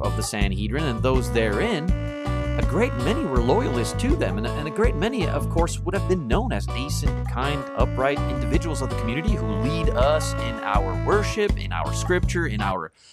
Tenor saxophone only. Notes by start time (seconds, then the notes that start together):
1.15 B3
1.90 D4
2.64 C#4
3.37 B3
4.11 A3
7.06 B3
7.43 C#4
7.81 D4
8.55 C#4
8.92 B3
9.29 A3
10.03 C#4
10.77 E4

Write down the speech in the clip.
of the Sanhedrin and those therein, a great many were loyalists to them, and, and, a great many, of course, would have been known as decent, kind, upright individuals of the community who lead us in our worship, in our scripture, in our